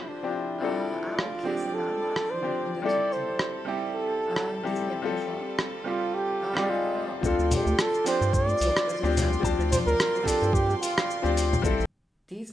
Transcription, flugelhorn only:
0.02 0.10 E4 medium
0.09 0.31 D4 medium
0.30 0.37 F4 medium
0.35 1.20 E4 medium
1.19 1.49 F4 medium
1.47 1.76 G4 medium
1.74 2.32 A4 loud
2.30 2.72 C5 medium
2.85 3.14 D5 loud
3.13 3.67 C5 medium
3.95 4.73 A4 loud
5.88 6.16 F4 medium
6.14 6.72 G4 loud
6.70 7.12 F4 medium
7.27 7.56 F4 medium
7.54 7.82 G4 medium
7.81 8.07 A4 loud
8.08 8.36 C5 loud
8.34 9.17 D5 loud
9.71 9.78 C5 loud
9.86 10.28 A#4 loud
10.27 10.55 A4 loud
10.54 10.76 G4 loud
10.76 10.83 G4 medium
10.82 11.37 F4 medium

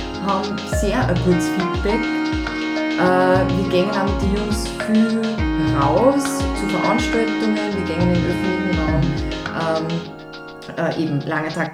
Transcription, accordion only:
0.00 0.70 F3 medium
0.00 0.70 C4 medium
0.00 0.70 D#4 medium
0.00 0.70 G#4 loud
0.72 3.03 D#3 medium
0.72 5.34 A#3 medium
0.72 3.03 C#4 medium
0.72 3.03 F#4 loud
3.05 5.36 C#3 medium
3.05 7.67 G#3 medium
3.05 5.36 F4 loud
5.38 7.69 D#3 medium
5.38 7.69 C#4 medium
5.38 7.69 F#4 loud
7.71 10.02 F3 medium
7.71 10.02 C4 medium
7.71 10.02 D#4 medium
7.71 10.02 G#4 medium
10.04 11.67 D#3 medium
10.04 11.67 A#3 medium
10.04 11.67 C#4 medium
10.04 11.67 F#4 medium

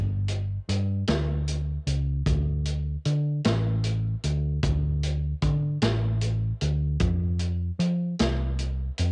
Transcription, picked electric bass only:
0.00 0.58 G1 loud
0.69 1.03 G2 medium
1.08 1.77 D2 loud
1.87 2.21 C#2 loud
2.27 2.95 D2 loud
3.06 3.40 D3 medium
3.46 4.14 A1 loud
4.24 4.58 D2 loud
4.64 5.32 D2 loud
5.42 5.77 D3 medium
5.82 6.51 A1 loud
6.62 6.96 D2 medium
7.01 7.70 F2 loud
7.79 8.14 F3 medium
8.20 8.89 C2 loud
8.99 9.11 F2 medium

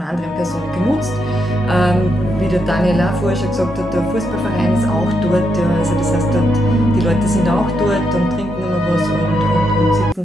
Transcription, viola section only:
0.12 0.46 B3 soft
0.49 0.85 C#4 soft
0.84 2.24 B3 soft
2.24 2.91 G#3 soft
2.92 3.26 A#3 soft
3.26 3.59 B3 soft
3.59 3.91 C#4 soft
3.92 4.26 C#4 soft
4.26 4.59 B3 soft
4.59 4.94 A#3 soft
4.93 5.62 G#3 soft
5.64 6.32 C#4 soft
6.32 6.68 B3 soft
6.67 7.03 A#3 soft
7.03 7.39 G#3 soft
7.38 7.73 B3 soft
7.75 8.28 B3 soft
8.51 10.12 D#4 soft
8.51 10.12 B4 soft

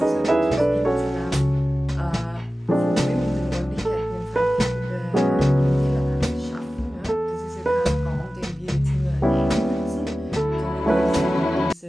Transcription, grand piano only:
0.00 0.12 D#3 soft
0.00 0.12 F#3 soft
0.00 0.12 G#3 soft
0.00 0.51 B3 soft
0.00 0.51 C#4 soft
0.00 0.25 D#4 soft
0.00 0.50 F#4 soft
0.00 0.02 G#4 soft
0.00 0.25 G#4 soft
0.00 0.02 B4 soft
0.00 0.25 B4 soft
0.00 0.51 C#5 medium
0.00 0.24 D#5 medium
0.28 0.52 E4 medium
0.28 0.52 G#4 medium
0.28 0.52 B4 medium
0.28 0.52 E5 medium
0.57 0.81 D4 soft
0.57 0.81 A4 soft
0.57 0.81 B4 soft
0.57 0.80 D5 medium
0.85 2.05 C#4 soft
0.85 2.05 F#4 soft
0.85 2.05 A4 soft
0.85 2.05 C#5 medium
2.69 2.92 F3 soft
2.69 2.92 G#3 soft
2.69 2.93 C4 soft
2.69 2.93 D4 medium
3.85 4.36 A4 medium
4.36 5.12 B4 medium
5.14 6.17 F#3 medium
5.14 6.16 G#3 medium
5.14 6.17 B3 soft
5.14 6.18 C#4 medium
7.09 7.61 A4 medium
7.66 8.41 B4 medium
9.22 9.46 G3 soft
9.22 9.46 B3 soft
9.22 9.46 C#4 soft
9.22 9.47 E4 medium
10.36 10.88 A4 medium
10.86 11.10 F#3 soft
10.86 11.10 A3 soft
10.86 11.11 C#4 soft
10.86 11.11 E4 medium
10.86 11.67 B4 medium

